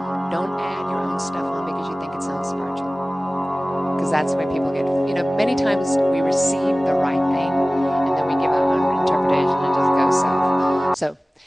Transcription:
0.00 3.65 F#2 medium
0.00 3.64 C#3 medium
0.00 7.16 C#4 medium
0.00 3.65 G#4 medium
0.00 10.94 C#5 medium
0.00 10.94 F#5 medium
3.66 10.94 F#2 medium
3.66 10.94 C#3 medium
3.66 10.94 F#4 medium
6.45 10.94 A5 medium

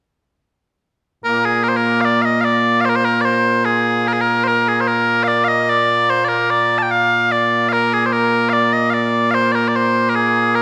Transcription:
1.24 10.61 A#2 medium
1.24 10.61 A#3 medium
1.24 1.45 A#4 medium
1.45 1.63 G#4 medium
1.63 1.69 A#4 medium
1.69 1.77 C5 medium
1.77 2.01 A#4 medium
2.01 2.22 D5 medium
2.01 2.05 F5 medium
2.22 2.41 D#5 medium
2.22 2.25 F5 medium
2.41 2.81 D5 medium
2.41 2.44 F5 medium
2.81 2.85 F5 medium
2.85 2.89 C5 medium
2.89 2.96 A#4 medium
2.96 3.05 C5 loud
3.05 3.21 A#4 medium
3.21 3.65 C5 medium
3.21 3.25 D5 medium
3.65 4.08 G#4 medium
4.08 4.13 A#4 medium
4.13 4.21 G#4 medium
4.21 4.44 A#4 medium
4.44 4.68 A#4 medium
4.44 4.48 C5 medium
4.68 4.81 G#4 medium
4.81 4.88 C5 medium
4.88 5.24 A#4 medium
5.24 5.28 F5 medium
5.28 5.44 D5 medium
5.44 5.69 D#5 medium
5.44 5.48 F5 medium
5.69 6.10 D5 loud
6.10 6.24 C5 loud
6.24 6.29 D5 medium
6.29 6.50 A#4 medium
6.50 6.78 D5 medium
6.78 6.83 A5 medium
6.83 6.91 G5 medium
6.91 7.32 F5 loud
7.32 7.69 D5 medium
7.69 7.73 F5 medium
7.73 7.93 A#4 medium
7.93 8.06 G#4 medium
8.06 8.13 C5 medium
8.13 8.49 A#4 medium
8.49 8.73 D5 medium
8.49 8.53 F5 medium
8.73 8.90 D#5 medium
8.90 9.31 D5 medium
8.90 8.94 F5 medium
9.31 9.52 C5 loud
9.31 9.34 F5 loud
9.52 9.68 A#4 medium
9.52 9.55 D5 medium
9.68 9.76 D5 medium
9.76 10.10 C5 medium
10.10 10.15 A#4 medium
10.15 10.55 G#4 medium
10.55 10.61 A#4 medium

